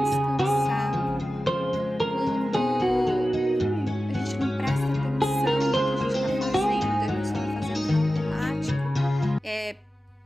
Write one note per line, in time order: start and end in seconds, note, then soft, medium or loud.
0.00 0.17 G#2 medium
0.00 0.11 C#3 medium
0.00 0.17 F#3 medium
0.00 0.43 C#4 medium
0.00 0.17 D#4 medium
0.00 0.35 G#4 loud
0.12 0.38 C#3 medium
0.39 2.53 C#3 medium
0.39 1.18 C4 medium
0.39 1.15 G#4 medium
0.65 1.72 G#3 medium
0.93 1.45 F3 medium
1.19 2.53 C4 medium
1.46 1.98 F3 medium
1.46 1.96 C5 loud
1.73 2.25 G#3 medium
2.00 2.58 F3 medium
2.00 2.54 A#4 loud
2.27 2.59 G#3 medium
2.54 3.60 B2 medium
2.54 3.32 D#4 medium
2.54 2.81 G#4 medium
2.80 3.65 A#3 medium
2.80 3.84 F#4 medium
3.07 3.66 F#3 medium
3.33 3.65 D#4 medium
3.60 4.73 G#2 medium
3.87 4.40 C#4 medium
4.14 4.73 F#3 medium
4.41 5.21 C#4 medium
4.67 6.81 C#3 medium
4.67 5.47 F4 medium
4.94 5.74 G#3 medium
5.21 6.00 C4 medium
5.21 5.46 G#4 medium
5.47 5.61 D#4 medium
5.47 5.73 A#4 loud
5.61 6.27 F4 medium
5.74 7.08 G#3 medium
5.74 6.54 C5 loud
6.01 6.14 A#3 medium
6.14 6.54 C4 medium
6.28 6.41 D#4 medium
6.41 6.81 F4 medium
6.55 6.87 C4 medium
6.55 7.04 G#4 medium
6.81 8.74 G#2 medium
6.81 7.61 D#4 medium
7.08 8.74 F#3 medium
7.35 7.61 C#4 medium
7.61 7.74 C#4 medium
7.74 8.41 D#4 medium
7.88 8.68 D#3 medium
8.15 9.39 C#4 medium
8.42 8.74 D#4 medium
8.68 8.94 C#3 medium
8.95 9.39 C#3 medium
8.95 9.39 F4 medium
9.22 9.39 G#3 medium